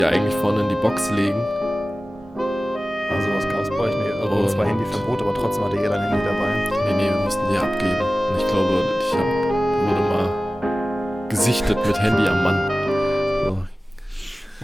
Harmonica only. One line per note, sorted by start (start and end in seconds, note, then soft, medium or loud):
0.14 0.23 F4 medium
0.14 0.21 G#4 medium
0.14 0.90 C5 medium
0.88 1.28 D#5 medium
1.26 2.00 D5 medium
2.38 2.78 C5 medium
2.76 3.69 D#5 medium
3.71 4.28 D5 medium
4.26 4.63 C5 medium
4.64 4.73 D#4 soft
4.64 4.72 G#4 soft
4.64 5.72 B4 medium
5.76 5.96 D5 medium
5.94 6.15 F5 medium
6.14 6.69 D#5 loud
6.71 7.28 D5 medium
7.27 7.66 C5 medium
7.64 8.03 D#5 loud
8.01 9.15 C5 loud
9.13 9.53 A#4 medium
9.51 10.63 G#4 medium
11.76 11.97 C5 medium
11.95 12.68 F5 loud
12.69 12.90 D#5 medium
12.88 13.50 D5 medium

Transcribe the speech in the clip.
ja eigentlich vorne in die Box legen. Boah, sowas gab es bei euch nicht. Also uns war Handyverbot, aber trotzdem hatte jeder ein Handy dabei. Nee, nee, wir mussten die ja abgeben. Und ich glaube, ich hab, wurde mal gesichtet mit Handy am Mann. So.